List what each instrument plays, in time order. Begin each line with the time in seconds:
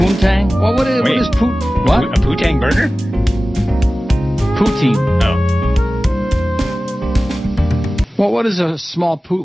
Already playing: tine electric piano G#3 A#3 C#4 E4 E5
0.09 snare
0.21 upright bass B1, tine electric piano F#3 A#3 C#4 D#4, kick, closed hi-hat
0.50 upright bass F#2, trumpet D#5, closed hi-hat
0.64 muted upright bass stroke
0.77 upright bass B2, tine electric piano F#3 A#3 C#4 D#4, snare, closed hi-hat
1.05 closed hi-hat
1.19 upright bass D#2, tine electric piano F#3 A#3 C#4 D#4
1.33 trumpet C#5, kick, closed hi-hat
1.61 trumpet B4, snare, closed hi-hat
1.74 upright bass B2, tine electric piano F#3 A#3 C#4 D#4
1.88 trumpet C#5, kick, closed hi-hat
2.15 upright bass G#1, tine electric piano F#3 A#3 C4 F4, trumpet G#4, kick, closed hi-hat
2.44 upright bass C2, kick, closed hi-hat
2.71 upright bass G#2, tine electric piano F#3 A#3 C4 D#4, snare, closed hi-hat
2.99 closed hi-hat
3.13 upright bass G#1, tine electric piano F#3 A#3 C4 F4
3.27 kick, snare, closed hi-hat
3.54 upright bass G#1, tine electric piano F5, snare, closed hi-hat
3.68 upright bass C2, tine electric piano F#3 A#3 C4 D#4
3.82 kick, closed hi-hat
4.09 upright bass C#2, tine electric piano G#3 C4 D#4 F4, kick, closed hi-hat
4.38 upright bass G#1, trumpet G#4, snare, closed hi-hat
4.52 muted upright bass stroke
4.65 upright bass C#3, tine electric piano G#3 C4 D#4 G#4, snare, closed hi-hat
4.94 trumpet C5, closed hi-hat
5.07 upright bass F2, tine electric piano C3 G#3 D#4 G#4
5.21 trumpet C#5, kick, snare, closed hi-hat
5.49 closed hi-hat
5.62 upright bass B1, tine electric piano G#3 C4 D#4 G#4
5.76 trumpet A#4, kick, closed hi-hat
6.04 upright bass C2, tine electric piano G3 A#3 D4 E4, trumpet C5, kick, closed hi-hat
6.31 upright bass E2, kick, snare, closed hi-hat
6.59 upright bass C3, tine electric piano G3 A#3 D4 G4, snare, closed hi-hat
6.88 closed hi-hat
7.01 upright bass C2, tine electric piano G3 A#3 D4 G4
7.15 kick, snare
7.29 snare
7.44 upright bass C2
7.57 upright bass E2, tine electric piano G3 A#3 D4 G4, mid tom
7.71 mid tom
7.84 floor tom
7.98 upright bass F2, tine electric piano G3 A3 C4 E4, trumpet E4, kick, closed hi-hat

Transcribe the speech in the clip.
Poontang? Well, what is, what is poot? What? A Poutang burger? Poutine. Oh. Well, what is a small poot?